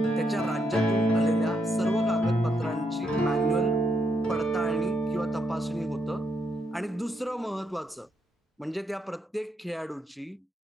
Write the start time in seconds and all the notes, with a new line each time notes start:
Already playing: D3 A3 D4
0.04 A#3
0.39 E4
0.72 A2 E3 A3 C#4 E4
1.09 E3
1.47 A3
1.85 E4
2.23 A#2
2.62 C#3
3.03 D2
3.08 D3
3.13 A3
3.18 F4
4.24 A4
4.30 D5